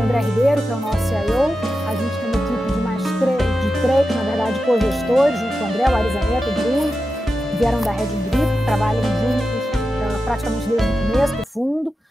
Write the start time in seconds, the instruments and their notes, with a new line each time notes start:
Already playing: upright bass A2, grand piano C4, soprano saxophone A4
0.22 closed hi-hat
0.57 grand piano D4, closed hi-hat
0.86 soprano saxophone D#5
0.92 upright bass F#2, grand piano E4, soprano saxophone C#5, kick, closed hi-hat
1.28 upright bass F#2, grand piano D#4, kick, closed hi-hat
1.47 soprano saxophone D#5
1.62 grand piano C#4, snare, closed hi-hat
1.99 soprano saxophone C#5, closed hi-hat
2.33 upright bass F#3, grand piano C#4, soprano saxophone A4, kick, closed hi-hat
2.68 upright bass F#3, kick, closed hi-hat
3.04 grand piano D#4, closed hi-hat
3.39 upright bass F2, grand piano C4, soprano saxophone C5, kick, closed hi-hat
3.74 grand piano D4, closed hi-hat
3.92 soprano saxophone D5
4.09 grand piano C4, snare, closed hi-hat
4.45 soprano saxophone C5, closed hi-hat
4.63 soprano saxophone E5
4.80 upright bass F2, grand piano C4, kick, closed hi-hat
5.16 soprano saxophone F5, snare, closed hi-hat
5.50 grand piano D4, snare, closed hi-hat
5.70 soprano saxophone D5
5.85 upright bass D2, grand piano F4, soprano saxophone C5, kick, closed hi-hat
6.21 upright bass D2, grand piano E4, kick, closed hi-hat
6.42 soprano saxophone D5
6.56 grand piano D4, snare, closed hi-hat
6.92 soprano saxophone E5, closed hi-hat
7.27 upright bass D3, grand piano D4, soprano saxophone D5, kick, closed hi-hat
7.62 upright bass B1, kick, snare, closed hi-hat
7.98 grand piano E4, snare, closed hi-hat
8.33 upright bass A1, grand piano C4, soprano saxophone C5, kick, closed hi-hat
8.67 grand piano D4, closed hi-hat
8.88 soprano saxophone D5
9.03 grand piano C4, snare, closed hi-hat
9.38 soprano saxophone C5, closed hi-hat
9.72 upright bass A1, grand piano C4, soprano saxophone A4, kick, closed hi-hat
10.10 closed hi-hat
10.43 grand piano D4, closed hi-hat
10.78 upright bass F#1, grand piano E4, soprano saxophone C#5, kick, closed hi-hat
11.13 upright bass F#1, grand piano D#4, kick, closed hi-hat
11.34 soprano saxophone E5